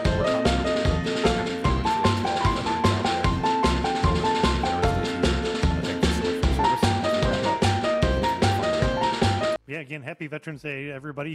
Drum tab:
HH |----p-------p---|----p-------p---|----p-------p---|----p-------p---|
SD |o-o-o-ooo-ooo-o-|o-o-o-ooooo-o-o-|o-o-o-ooooooo-o-|o-o-o-ooo-o-o-o-|
BD |o-------o-------|o-------o-------|o-------o-------|o-------o-------|

HH |----p-------p---|----p-------p---|
SD |o-o-o-ooooo-o-o-|o-o-o-ooo-ooo-o-|
BD |o-------o-------|o-------o-------|